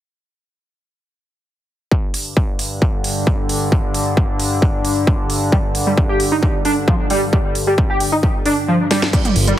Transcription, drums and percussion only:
1.92 kick loud
2.14 open hi-hat loud
2.37 kick loud
2.59 open hi-hat loud
2.82 kick loud
3.04 open hi-hat loud
3.27 kick loud
3.49 open hi-hat loud
3.72 kick loud
3.94 open hi-hat loud
4.17 kick loud
4.40 open hi-hat loud
4.62 kick loud
4.85 open hi-hat loud
5.07 kick loud
5.30 open hi-hat loud
5.52 kick loud
5.75 open hi-hat loud
5.97 kick loud
6.20 open hi-hat loud
6.43 kick loud
6.65 open hi-hat loud
6.88 kick loud
7.10 open hi-hat loud
7.33 kick loud
7.55 open hi-hat loud
7.78 kick loud
8.00 open hi-hat loud
8.23 kick loud
8.46 open hi-hat loud
8.91 snare medium
8.91 open hi-hat loud
9.02 snare medium
9.13 kick loud
9.13 closed hi-hat medium
9.13 crash medium
9.25 closed hi-hat medium
9.25 mid tom medium
9.36 open hi-hat loud
9.47 closed hi-hat medium

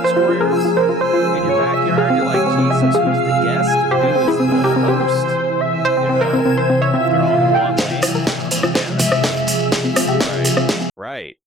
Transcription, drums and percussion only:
7.77 kick loud
7.77 snare soft
7.77 shekere soft
7.90 shekere soft
8.02 cross-stick medium
8.02 open hi-hat medium
8.02 shekere medium
8.15 shekere soft
8.27 kick loud
8.27 snare soft
8.27 shekere soft
8.39 shekere soft
8.51 open hi-hat loud
8.51 shekere medium
8.63 cross-stick medium
8.63 shekere soft
8.75 kick loud
8.75 snare soft
8.75 shekere soft
8.87 shekere soft
8.99 kick medium
8.99 open hi-hat loud
8.99 shekere medium
9.12 cross-stick medium
9.12 shekere soft
9.23 kick loud
9.23 snare medium
9.23 shekere soft
9.36 shekere soft
9.47 open hi-hat loud
9.47 shekere medium
9.59 shekere soft
9.72 kick loud
9.72 snare medium
9.72 shekere medium
9.84 shekere soft
9.96 cross-stick medium
9.96 open hi-hat loud
9.96 shekere medium
10.07 shekere soft
10.21 kick loud
10.21 snare medium
10.21 shekere soft
10.33 shekere soft
10.45 open hi-hat loud
10.45 shekere medium
10.57 cross-stick medium
10.57 shekere soft
10.69 kick loud
10.69 snare soft
10.69 shekere medium
10.81 shekere soft

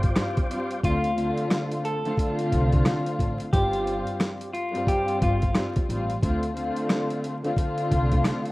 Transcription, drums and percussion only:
0.03 kick medium
0.03 closed hi-hat medium
0.16 cross-stick loud
0.16 snare loud
0.16 closed hi-hat medium
0.37 kick medium
0.37 closed hi-hat medium
0.51 closed hi-hat medium
0.71 closed hi-hat medium
0.83 kick loud
0.83 closed hi-hat loud
1.04 closed hi-hat medium
1.18 closed hi-hat medium
1.38 closed hi-hat medium
1.50 cross-stick loud
1.50 snare loud
1.50 closed hi-hat medium
1.72 closed hi-hat medium
1.85 closed hi-hat medium
2.05 closed hi-hat medium
2.17 kick medium
2.17 closed hi-hat loud
2.39 closed hi-hat medium
2.52 kick medium
2.52 closed hi-hat medium
2.72 kick medium
2.72 closed hi-hat medium
2.85 cross-stick loud
2.85 snare loud
2.85 closed hi-hat medium
3.06 closed hi-hat medium
3.19 kick medium
3.19 closed hi-hat medium
3.40 closed hi-hat medium
3.53 kick loud
3.53 closed hi-hat loud
3.73 closed hi-hat medium
3.87 closed hi-hat medium
4.07 closed hi-hat medium
4.20 cross-stick loud
4.20 snare loud
4.20 closed hi-hat medium
4.41 closed hi-hat medium
4.55 closed hi-hat medium
4.75 closed hi-hat medium
4.87 kick medium
4.87 closed hi-hat loud
5.08 closed hi-hat medium
5.22 kick medium
5.22 closed hi-hat medium
5.42 kick medium
5.42 closed hi-hat medium
5.55 cross-stick loud
5.55 snare loud
5.55 closed hi-hat medium
5.76 kick medium
5.76 closed hi-hat medium
5.90 closed hi-hat medium
6.10 closed hi-hat medium
6.23 kick loud
6.23 closed hi-hat loud
6.43 closed hi-hat medium
6.57 closed hi-hat medium
6.76 closed hi-hat medium
6.89 cross-stick loud
6.89 snare loud
6.89 closed hi-hat medium
7.10 closed hi-hat medium
7.24 closed hi-hat medium
7.45 closed hi-hat soft
7.57 kick medium
7.57 closed hi-hat loud
7.78 closed hi-hat medium
7.91 kick medium
7.91 closed hi-hat medium
8.12 kick medium
8.12 closed hi-hat medium
8.24 cross-stick loud
8.24 snare loud
8.24 closed hi-hat medium
8.45 closed hi-hat medium

